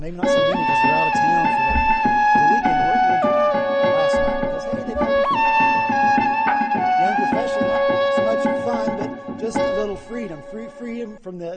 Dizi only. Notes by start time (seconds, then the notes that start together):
0.24 C#5
0.53 A5
1.13 G#5
1.44 A5
1.53 G#5
1.57 A5
2.03 G#5
2.63 F#5
3.22 D5
3.52 C#5
4.95 D5
5.05 C#5
5.25 C#6
5.34 A5
5.92 G#5
6.20 A5
6.26 G#5
6.34 A5
6.41 A5
6.49 G#5
6.70 G#5
6.78 F#5
7.06 G#5
7.34 C#5
9.56 C#5